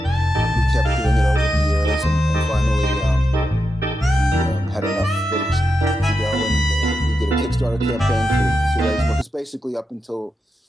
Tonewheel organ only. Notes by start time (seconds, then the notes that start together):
0.35 D#4 G4 A4
0.85 D#4 G4 A4
1.35 D#4 G4 A4
1.85 D#4 G4 A4
2.34 D#4 G4 A4
2.83 D#4 G4 C5
3.33 D#4 G4 A4
3.82 D#4 G4 A4
4.32 D4 E4 A#4
4.82 D4 E4 A#4
5.32 D4 E4 A4
5.81 D4 E4 A#4
6.33 B3 F4 A4
6.83 B3 F4 A4
7.31 B3 F4 A4
7.80 B3 F4 A4
8.29 B3 F4 A4
8.79 B3 F4 A4